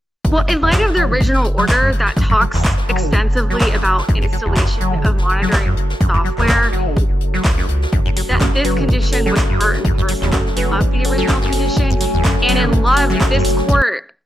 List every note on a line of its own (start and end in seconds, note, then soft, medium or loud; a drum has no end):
0.24 0.55 F#1 medium
0.24 0.32 F#2 medium
0.24 13.82 F#4 medium
0.24 kick loud
0.24 closed hi-hat medium
0.38 0.41 F#2 loud
0.38 closed hi-hat soft
0.49 0.53 F#3 medium
0.49 closed hi-hat medium
0.60 0.91 F#1 loud
0.60 0.71 E2 medium
0.60 13.82 A4 medium
0.73 0.84 F#2 medium
0.73 kick loud
0.73 snare loud
0.73 clap loud
0.73 closed hi-hat medium
0.86 snare soft
0.96 1.27 F#1 medium
0.96 1.11 F#3 medium
0.96 closed hi-hat medium
1.10 1.22 C#3 medium
1.21 1.28 F#2 medium
1.21 9.98 A5 medium
1.21 kick loud
1.21 closed hi-hat medium
1.34 1.63 F#1 medium
1.34 snare soft
1.44 closed hi-hat medium
1.52 13.82 C#5 medium
1.58 1.67 F#3 medium
1.58 snare soft
1.68 1.86 F#1 medium
1.68 kick loud
1.68 snare loud
1.68 clap loud
1.68 closed hi-hat medium
1.82 1.91 F#2 medium
1.92 2.10 F#1 medium
1.92 closed hi-hat medium
2.06 snare soft
2.16 2.47 F#1 medium
2.16 2.24 F#2 medium
2.16 kick loud
2.16 closed hi-hat medium
2.29 2.33 F#2 loud
2.29 closed hi-hat soft
2.40 2.45 F#3 medium
2.40 closed hi-hat medium
2.54 2.83 F#1 loud
2.54 2.63 E2 medium
2.54 snare soft
2.54 clap soft
2.64 2.76 F#2 medium
2.64 kick loud
2.64 snare loud
2.64 clap loud
2.64 closed hi-hat medium
2.78 snare medium
2.88 3.19 F#1 medium
2.88 3.03 F#3 medium
2.88 closed hi-hat medium
3.02 3.14 C#3 loud
3.13 3.20 F#2 medium
3.13 kick loud
3.13 closed hi-hat medium
3.26 3.55 F#1 medium
3.37 closed hi-hat medium
3.50 3.59 F#3 medium
3.50 snare soft
3.60 3.78 F#1 medium
3.60 kick loud
3.60 snare loud
3.60 clap loud
3.60 open hi-hat medium
3.74 3.83 F#2 medium
3.74 snare soft
3.84 4.02 F#1 loud
3.84 closed hi-hat medium
3.98 snare soft
4.09 4.39 F#1 medium
4.09 4.16 F#2 medium
4.09 kick loud
4.09 closed hi-hat medium
4.21 4.25 F#2 loud
4.21 closed hi-hat soft
4.32 4.37 F#3 medium
4.32 closed hi-hat medium
4.46 4.75 F#1 loud
4.46 4.55 E2 medium
4.56 4.68 F#2 medium
4.56 kick loud
4.56 snare loud
4.56 clap loud
4.56 closed hi-hat medium
4.70 snare soft
4.80 5.11 F#1 medium
4.80 4.95 F#3 medium
4.80 closed hi-hat medium
4.94 5.06 C#3 loud
5.04 5.12 F#2 medium
5.04 kick loud
5.04 closed hi-hat medium
5.18 5.47 F#1 medium
5.18 snare soft
5.29 closed hi-hat medium
5.42 5.51 F#3 medium
5.42 snare soft
5.52 5.70 F#1 medium
5.52 kick loud
5.52 snare loud
5.52 clap loud
5.52 closed hi-hat medium
5.66 5.75 F#2 medium
5.77 5.94 F#1 medium
5.77 closed hi-hat medium
5.90 snare soft
6.00 6.31 F#1 medium
6.00 6.08 F#2 medium
6.00 kick loud
6.00 closed hi-hat medium
6.14 6.17 F#2 loud
6.14 closed hi-hat soft
6.25 6.29 F#3 medium
6.25 closed hi-hat medium
6.38 6.67 F#1 loud
6.38 6.47 E2 medium
6.38 snare soft
6.38 clap soft
6.48 6.60 F#2 medium
6.48 kick loud
6.48 snare loud
6.48 clap loud
6.48 closed hi-hat medium
6.62 snare soft
6.73 7.03 F#1 medium
6.73 6.87 F#3 medium
6.73 closed hi-hat medium
6.86 6.98 C#3 loud
6.97 7.04 F#2 medium
6.97 kick loud
6.97 closed hi-hat medium
7.10 7.39 F#1 medium
7.21 closed hi-hat medium
7.34 7.43 F#3 medium
7.34 snare soft
7.44 7.62 C#2 loud
7.44 kick loud
7.44 snare loud
7.44 clap loud
7.44 open hi-hat medium
7.58 7.67 F#2 medium
7.58 snare medium
7.68 7.86 C#2 loud
7.68 closed hi-hat medium
7.82 snare soft
7.92 8.23 F#1 loud
7.92 8.00 F#2 medium
7.92 13.82 F#3 medium
7.92 13.82 A3 medium
7.92 13.82 C#4 medium
7.92 kick loud
7.92 closed hi-hat medium
8.05 8.09 F#2 medium
8.05 closed hi-hat soft
8.16 8.21 F#3 medium
8.16 closed hi-hat medium
8.16 open hi-hat medium
8.30 8.59 F#1 loud
8.30 8.39 E2 medium
8.40 8.51 F#2 medium
8.40 8.48 C#4 medium
8.40 8.48 F#4 medium
8.40 8.48 A4 medium
8.40 kick loud
8.40 snare loud
8.40 clap loud
8.40 closed hi-hat medium
8.54 snare soft
8.64 8.95 F#1 medium
8.64 8.79 F#3 medium
8.64 8.72 C#4 medium
8.64 8.72 F#4 medium
8.64 8.72 B4 medium
8.64 closed hi-hat medium
8.64 open hi-hat loud
8.78 8.90 C#3 loud
8.88 8.96 F#2 medium
8.88 kick loud
8.88 closed hi-hat medium
9.02 9.31 F#1 medium
9.02 snare soft
9.13 9.24 C#4 medium
9.13 9.24 F#4 medium
9.13 9.24 A4 medium
9.13 closed hi-hat medium
9.13 open hi-hat loud
9.26 9.35 F#3 medium
9.26 10.30 C#4 medium
9.26 10.30 F#4 medium
9.26 10.30 A4 loud
9.26 snare soft
9.37 9.54 F#1 medium
9.37 kick loud
9.37 snare loud
9.37 clap loud
9.37 closed hi-hat medium
9.50 9.59 F#2 medium
9.61 9.78 F#1 medium
9.61 closed hi-hat medium
9.61 open hi-hat loud
9.74 snare soft
9.83 10.15 F#1 loud
9.83 9.92 F#2 medium
9.83 13.82 G#5 medium
9.83 kick loud
9.83 closed hi-hat medium
9.98 10.01 F#2 medium
9.98 closed hi-hat soft
10.08 10.13 F#3 medium
10.08 closed hi-hat medium
10.08 open hi-hat medium
10.22 10.51 F#1 loud
10.22 10.31 E2 medium
10.22 snare soft
10.22 clap soft
10.33 10.44 F#2 medium
10.33 10.40 C#4 medium
10.33 10.40 F#4 medium
10.33 10.40 A4 medium
10.33 kick loud
10.33 snare loud
10.33 clap loud
10.33 closed hi-hat medium
10.46 snare soft
10.56 10.87 F#1 medium
10.56 10.71 F#3 medium
10.56 10.64 C#4 medium
10.56 10.64 F#4 medium
10.56 10.64 B4 medium
10.56 closed hi-hat medium
10.56 open hi-hat medium
10.70 10.82 C#3 medium
10.81 10.88 F#2 medium
10.81 kick loud
10.81 closed hi-hat medium
10.94 11.23 F#1 medium
11.04 11.16 C#4 medium
11.04 11.16 F#4 medium
11.04 11.16 A4 medium
11.04 closed hi-hat medium
11.04 open hi-hat loud
11.18 11.27 F#3 medium
11.18 12.22 C#4 medium
11.18 12.22 F#4 medium
11.18 12.22 A4 loud
11.18 snare soft
11.28 11.46 F#1 medium
11.28 kick loud
11.28 snare loud
11.28 clap loud
11.28 open hi-hat medium
11.42 11.51 F#2 medium
11.42 snare medium
11.52 11.70 F#1 loud
11.52 closed hi-hat medium
11.52 open hi-hat medium
11.65 snare soft
11.77 12.07 F#1 medium
11.77 11.84 F#2 medium
11.77 kick loud
11.77 closed hi-hat medium
11.90 11.94 F#2 loud
11.90 closed hi-hat soft
12.01 12.05 F#3 medium
12.01 closed hi-hat medium
12.01 open hi-hat medium
12.14 12.43 F#1 loud
12.14 12.23 E2 medium
12.24 12.36 F#2 medium
12.24 12.32 C#4 medium
12.24 12.32 F#4 medium
12.24 12.32 A4 loud
12.24 kick loud
12.24 snare loud
12.24 clap loud
12.24 closed hi-hat medium
12.38 snare soft
12.49 12.79 F#1 medium
12.49 12.63 F#3 medium
12.49 12.56 C#4 medium
12.49 12.56 F#4 medium
12.49 12.56 B4 medium
12.49 closed hi-hat medium
12.49 open hi-hat loud
12.62 12.74 C#3 loud
12.73 12.80 F#2 medium
12.73 kick loud
12.73 closed hi-hat medium
12.86 13.15 F#1 medium
12.86 snare soft
12.96 13.08 C#4 medium
12.96 13.08 F#4 medium
12.96 13.08 A4 medium
12.96 closed hi-hat medium
12.96 open hi-hat medium
13.10 13.19 F#3 medium
13.10 13.82 C#4 medium
13.10 13.82 F#4 medium
13.10 13.82 A4 loud
13.10 snare soft
13.21 13.38 F#1 medium
13.21 kick loud
13.21 snare loud
13.21 clap loud
13.21 closed hi-hat medium
13.34 13.43 F#2 medium
13.45 13.62 F#1 loud
13.45 closed hi-hat medium
13.45 open hi-hat loud
13.58 snare soft
13.68 13.82 F#1 loud
13.68 13.76 F#2 medium
13.68 kick loud
13.68 closed hi-hat medium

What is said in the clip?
Well, in light of the original order that talks extensively about installation of monitoring software, that this condition was part and parcel of the original condition. And in Love, this court